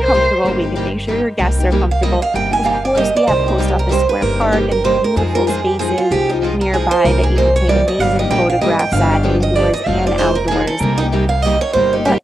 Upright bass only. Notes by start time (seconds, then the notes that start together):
Already playing: C2
0.44 G1
1.39 C2
2.34 G1
3.28 C2
4.22 G1
5.16 F2
6.11 C2
7.05 C2
7.99 G1
8.30 A#1
8.61 G#1
8.92 G1
9.86 F1
10.81 C2
11.75 G1